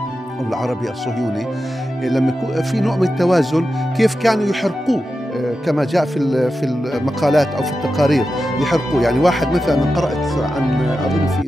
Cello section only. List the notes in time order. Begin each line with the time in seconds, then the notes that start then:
0.09 B2
1.44 C3
4.16 B2
5.07 C3
5.53 D3
6.92 G2
7.37 G2
7.83 G2
8.28 B2
8.73 B2
9.17 B2
9.62 D3
10.08 D3
10.53 D3
10.98 F#2